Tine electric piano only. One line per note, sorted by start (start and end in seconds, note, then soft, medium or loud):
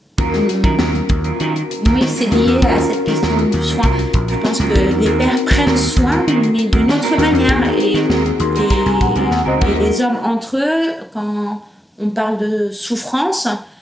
0.18 0.94 C#4 medium
0.18 0.94 F4 medium
0.18 0.94 F#4 medium
0.18 0.94 A#4 medium
2.32 2.50 C#4 medium
2.32 2.51 F4 medium
2.32 2.51 F#4 medium
2.32 2.51 A#4 medium
2.62 3.37 C#4 medium
2.62 3.37 F4 medium
2.62 3.37 F#4 medium
2.62 3.38 A#4 medium
4.75 5.72 C4 medium
4.75 5.73 D#4 medium
4.75 5.73 F#4 medium
4.75 5.73 A#4 medium
7.18 7.37 C4 medium
7.18 7.37 D#4 medium
7.18 7.37 F#4 medium
7.18 7.37 A#4 medium
7.48 8.24 C4 medium
7.48 8.24 D#4 medium
7.48 8.24 F#4 medium
7.48 8.24 G#4 medium
8.40 8.69 C6 medium
8.71 8.85 A#5 medium
8.86 9.00 G#5 medium
9.01 9.30 F#5 medium
9.31 9.60 F#5 medium
9.48 9.62 C5 medium
9.48 9.62 D#5 medium
9.62 9.91 C#4 medium
9.62 9.91 F4 medium
9.62 9.91 F#4 medium
9.62 9.91 A#4 medium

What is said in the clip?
hum, oui, c'est lié à cette question du soin. Je pense que les pères prennent soin, mais d'une autre manière. Et, et, et les hommes entre eux, quand on parle de souffrance.